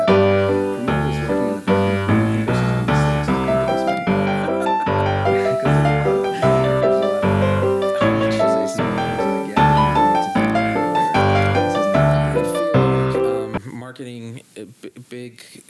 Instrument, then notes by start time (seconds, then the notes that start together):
upright piano
0.08 G2 B3 G4 B4 D5
0.48 G3 B3 D4
0.88 D2
1.28 G3 B3 D4
1.68 G2 B3
2.08 A1 A2
2.48 B1 B2
2.88 D2 D3
3.28 C2 C3
3.48 E5
3.68 G3 C4 E4 G5
3.87 F5
4.07 G1 G2
4.27 G5
4.47 G3 C4 E4
4.66 A5
4.86 G1 G2
5.06 G5
5.25 G3 B3 G4 F5
5.45 E5
5.65 D2 D3
5.85 F5
6.05 G3 B3 G4
6.24 G5
6.42 C2 C3 E5
6.64 D5
6.82 G3 C4 G4 E5
7.02 D5
7.22 G1 G2
7.41 C5
7.62 G3 C4 G4
7.82 D5
8.01 A1 A2 C#5
8.21 C#5
8.39 G3 C#4 A4 E5
8.78 E1 E2
8.98 G5
9.18 G3 C#4 A4
9.57 D2 D3 A5
9.77 B5
9.95 F3 D4 A4 A5
10.15 G5
10.35 A1 A2
10.55 F5
10.75 F3 D4 A4
10.95 A5
11.14 G1 G2 G5
11.35 F5
11.55 F3 D4 B4 G5
11.75 D5
11.94 D2 D3 E5
12.34 F3 D4 B4
12.55 D5
12.74 C2 C3 C5
13.14 E3 C4 G4
13.54 G1 G2